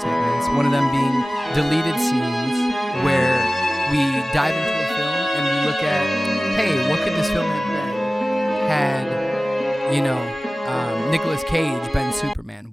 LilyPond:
<<
  \new Staff \with { instrumentName = "Violin" } { \time 3/4 \key cis \minor \tempo 4 = 60 b''4. fis''8 gis''4 | a''4. e''8 fis''4 | dis''4. b'8 bis'4 | bis'4 cis''4. gis''8 | }
  \new Staff \with { instrumentName = "Violin" } { \time 3/4 \key cis \minor gis'2. | cis''2.~ | cis''2 a'4 | gis'2~ gis'8 gis'8 | }
  \new Staff \with { instrumentName = "Viola" } { \time 3/4 \key cis \minor e16 gis16 b16 e'16 b16 gis16 e16 gis16 b16 e'16 b16 gis16 | fis16 a16 cis'16 e'16 cis'16 a16 fis16 a16 cis'16 e'16 cis'16 a16 | g16 ais16 cis'16 dis'16 e16 gis16 cis'16 e'16 gis16 bis16 dis'16 fis'16 | e16 gis16 cis'16 e'16 cis'16 gis16 e16 gis16 cis'16 e'16 cis'16 gis16 | }
  \new Staff \with { instrumentName = "Cello" } { \clef bass \time 3/4 \key cis \minor e,4 r2 | fis,4 r2 | g,4 gis,4 gis,4 | cis4 r2 | }
>>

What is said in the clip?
segments. One of them being deleted scenes, where we dive into a film and we look at, hey, what could this film have been had, you know, um, Nicolas Cage been Superman?